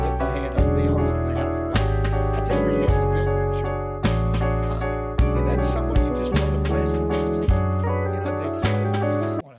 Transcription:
Already playing: B1 C#4 F#4 G4 A4
0.00 G5
0.20 C#4 F#4 G4 B4 E5, closed hi-hat
0.56 E1 D3 F#3 G#3 C#4 D4 F#4 G#4 C#5, kick, closed hi-hat
0.97 D4 E4 F#4 G#4 C#5
1.35 D4 F#4 G#4 C#5, closed hi-hat
1.73 G#1 D4 F#4 G#4 C#5, snare, closed hi-hat
1.78 G4
2.12 D4 F#4 G#4 C#5
2.49 D3 F#3 G#3 C#4 D4 F#4 G#4 B4 C#5, snare, closed hi-hat
2.87 F#1 D4 F#4 G#4 C#5, kick, closed hi-hat
3.26 D4 F#4 G#4 C#5
3.63 D4 F#4 G#4 C#5, closed hi-hat
4.03 A1 D4 F#4 G#4 C#5, snare, closed hi-hat
4.40 D4 F#4 G#4 C#5
4.80 D4 F#4 G#4 C#5, closed hi-hat
5.18 B1 D3 F#3 G#3 C#4 D4 F#4 G#4 C#5 D5, kick, closed hi-hat
5.36 B4
5.54 D4 F#4 G4 G#4
5.59 C#5
5.76 E4
5.92 D4 F#4 G#4 C#5, kick
5.97 closed hi-hat
6.10 B3
6.31 D2 G3 D4 F#4 G#4 C#5, closed hi-hat
6.36 snare
6.70 E3 G#3 D4 F#4 G#4 C#5
7.09 D4 F#4 G#4 C#5, snare, closed hi-hat
7.48 F#2 D4 F#4 G#4 C#5, kick, closed hi-hat
7.84 D4 F#4 G#4 A#4 C#5
7.89 B4
8.06 G4
8.25 D4 F#4 G#4 C#5, closed hi-hat
8.44 E4
8.62 G#2 D4 F#4 G#4 B4 C#5, snare, closed hi-hat
8.85 G4
9.01 D4 F#4 G#4 C#5
9.21 E4
9.37 D#4

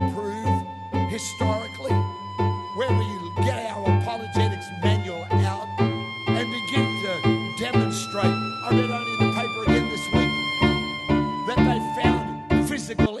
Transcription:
Already playing: A5
0.44 F#2 C4 A4
0.92 F#2 C4 A4 C6
1.40 F#2 C4 A4
1.89 G2 F4 A4 B5
2.38 G2 F4 A4
2.88 G2 F4 A4
3.36 G2 F4 A4 A5
3.85 G2 F4 A4 G5
4.35 G2 F4 A4
4.82 G2 F4 A4 F5
5.30 G2 F4 A4 A5
5.78 A2 E4 G4 C6
6.27 A2 E4 G4
6.75 A2 E4 G4
7.23 A2 E4 G4
7.73 A2 E4 G4 E6
8.21 A2 E4 G4
8.70 A2 E4 G4 D6
9.19 A2 E4 G4
9.66 D2 D4 F4 C6
10.13 D2 D4 F4
10.61 D2 D4 F4
11.09 D2 D4 F4 B5
11.56 D2 D4 F4 A5
12.03 D2 D4 F4
12.50 D2 D4 F4
12.99 D2 D4 F4

